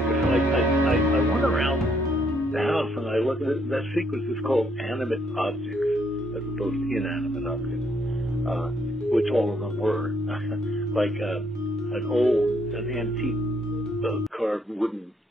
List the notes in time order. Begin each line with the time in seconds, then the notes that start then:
Already playing: D#2 C#3 F#3 D#4
0.00 D#4, frame drum
0.23 C#4, frame drum
0.45 F#4
0.68 C#4, frame drum
0.90 D#4, frame drum
1.36 F4
1.59 F#4
1.81 F#4, frame drum
2.04 D#4, frame drum
2.29 C#4
2.51 G#1 G#4
2.75 D#4
2.98 F#4
3.21 F4
3.44 D#4
3.90 D#4
4.14 F4
4.36 D#4
4.60 F4
5.05 D#4
5.28 F4
5.50 D#4
5.73 A#1 G#4
5.96 D#4
6.19 F4
6.41 D#4
6.64 C#4
7.11 C#4
7.34 B1 F4
7.58 D#4
7.82 F4
8.28 D#4
8.53 F4
8.77 D#4
9.00 G#1 G#4
9.23 D#4
9.47 F#4
9.70 F4
9.94 D#4
10.40 D#4
10.63 F4
10.87 D#4
11.09 F4
11.55 D#4
11.79 F4
12.02 D#4
12.24 A#1 G#4
12.48 F4
12.71 F#4
12.94 F4
13.17 D#4
13.63 D#4
13.86 G#1 F4
14.09 D#4